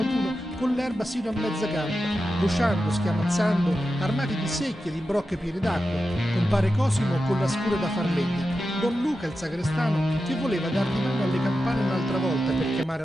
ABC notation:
X:1
M:4/4
L:1/8
Q:1/4=112
K:Cm
V:1 name="Distorted electric guitar" clef=bass
C z4 E,2 A, | F,,2 A,,2 F,2 _D,2 | E, z4 F,,2 B,, | A,,2 C,2 A,2 F,2 |
G, z3 E,2 F,2 | [C,G,C]6- [C,G,C] [C,G,C] |]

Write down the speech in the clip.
ad uno con l'erba sino a mezza gamba, vociando, schiamazzando, armati di secchie, di brocche piene d'acqua. Compare Cosimo con la scure da far legna. Don Luca, il sagrestano, che voleva dar di mano alle campane un'altra volta per chiamare